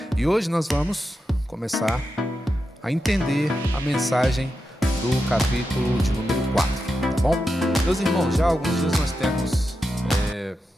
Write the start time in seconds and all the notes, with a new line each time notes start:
Already playing: A3 B3 D#4
0.12 kick
0.70 finger snap, kick
1.29 kick
1.73 A3 B3 D#4
1.88 finger snap, kick
2.18 B2 G3 B3 E4
2.47 kick, noise sweep
3.06 finger snap, kick
3.20 B2 G3 B3 E4
3.50 B2 G3 B3 E4
3.65 kick
3.94 B2 G3 B3 E4
4.23 kick, snare
4.82 G3 C4 E4, kick, closed hi-hat, crash, downlifter
4.97 closed hi-hat
5.12 C2, open hi-hat
5.27 closed hi-hat
5.41 kick, clap, closed hi-hat, tambourine
5.56 closed hi-hat
5.70 C2, open hi-hat
5.85 closed hi-hat
6.00 kick, closed hi-hat
6.14 closed hi-hat
6.29 C2 G3 C4 E4, open hi-hat
6.44 closed hi-hat
6.58 kick, clap, closed hi-hat, tambourine
6.73 closed hi-hat
6.88 C2, open hi-hat
7.03 G3 C4 E4, closed hi-hat
7.18 F3 G4 A4, kick, closed hi-hat, shaker
7.32 F3 A3 E4, closed hi-hat, shaker
7.47 F2, open hi-hat, shaker
7.61 F3 A3 E4, closed hi-hat, shaker
7.76 kick, clap, closed hi-hat, tambourine, shaker
7.91 closed hi-hat, shaker
8.05 F2 F3 A3 E4, open hi-hat, shaker
8.20 closed hi-hat, shaker
8.35 kick, closed hi-hat, shaker
8.50 closed hi-hat, shaker
8.64 F2 F3 A3 E4, open hi-hat, shaker
8.79 closed hi-hat, shaker
8.94 kick, clap, closed hi-hat, tambourine, shaker
9.09 closed hi-hat, shaker
9.23 B1 A3 B3 D#4, open hi-hat, shaker
9.38 closed hi-hat, shaker
9.53 kick, closed hi-hat, shaker
9.68 closed hi-hat, shaker
9.82 B1, open hi-hat, shaker
9.97 closed hi-hat, shaker
10.12 kick, clap, closed hi-hat, tambourine, shaker
10.27 closed hi-hat, shaker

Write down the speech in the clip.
E hoje nós vamos começar a entender a mensagem do capítulo de número 4. Tá bom? Meus irmãos, já há alguns dias nós temos é,